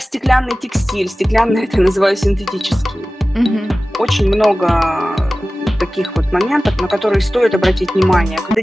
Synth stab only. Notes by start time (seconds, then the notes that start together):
1.49 G3 D4 G4
3.46 G3 D4 G4
5.42 G3 D4 G4
7.52 G3 D4 G4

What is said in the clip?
стеклянный текстиль, стеклянный это называю синтетический, угу. очень много таких вот моментов, на которые стоит обратить внимание. Когда